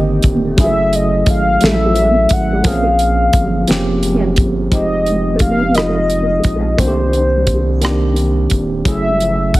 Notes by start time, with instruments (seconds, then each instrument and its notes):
Already playing: analog synth bass G1, tine electric piano D3 D#3 A#3 C4 D4 G4, soft synth lead D#5
0.23 analog synth bass D#1, kick, closed hi-hat
0.57 analog synth bass F#1, tine electric piano F#3 G#3 C#4 E4, soft synth lead E5, kick, closed hi-hat
0.61 tine electric piano A3 G#4
0.93 soft synth lead D#5, closed hi-hat
1.26 analog synth bass G#1, kick, closed hi-hat
1.30 soft synth lead F5
1.61 analog synth bass A1, tine electric piano F#3 A3 C#4 E4 A4, snare, closed hi-hat
1.66 soft synth lead E5
1.96 closed hi-hat
2.29 analog synth bass G#1, soft synth lead F#5, kick, closed hi-hat
2.63 analog synth bass A#1, tine electric piano F3 A#3 C4 C#4 G#4, kick, closed hi-hat
2.67 soft synth lead F5
2.99 closed hi-hat
3.33 analog synth bass G1, kick, closed hi-hat
3.67 analog synth bass F1, tine electric piano F3 A#3 C4 C#4 G4, snare, closed hi-hat
4.03 closed hi-hat
4.36 analog synth bass G1, kick, closed hi-hat
4.71 analog synth bass F1, tine electric piano F3 G#3 C4 D#4, soft synth lead D#5, kick, closed hi-hat
4.75 tine electric piano G4
5.06 closed hi-hat
5.39 soft synth lead F5, kick, closed hi-hat
5.74 tine electric piano F3 G#3 C4 D#4 F4, soft synth lead D#5, cross-stick, closed hi-hat
6.10 closed hi-hat
6.44 analog synth bass A#1, kick, closed hi-hat
6.78 analog synth bass C2, tine electric piano D#3 A#3 C4 D4 F#4, soft synth lead C5, kick, closed hi-hat
6.88 tine electric piano G4
7.13 closed hi-hat
7.47 kick, closed hi-hat
7.81 tine electric piano D#3 A#3 C4 D4 G4, closed hi-hat
7.85 cross-stick
8.16 closed hi-hat
8.50 analog synth bass D#1, kick, closed hi-hat
8.84 analog synth bass F#1, tine electric piano F#3 A3 C#4 E4 G#4, soft synth lead E5, kick, closed hi-hat
9.20 closed hi-hat
9.54 soft synth lead F#5, kick, closed hi-hat